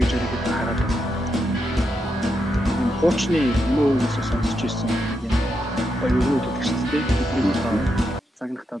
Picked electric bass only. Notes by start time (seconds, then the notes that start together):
0.01 E1
0.22 E1
0.44 E1
0.66 E1
0.89 E1
1.11 E1
1.34 E1
1.55 E1
1.77 E1
2.00 E1
2.22 E1
2.44 E1
2.65 E1
2.87 E1
3.09 B1
3.33 A1
3.54 A1
3.77 A1
3.99 A1
4.21 A1
4.43 A1
4.65 A1
4.87 A1
5.10 C2
5.32 B1
5.54 B1
5.76 B1
5.99 B1
6.21 B1
6.44 B1
6.66 B1
6.88 D2
7.09 E1
7.32 E1
7.54 E1
7.76 E1
7.98 E1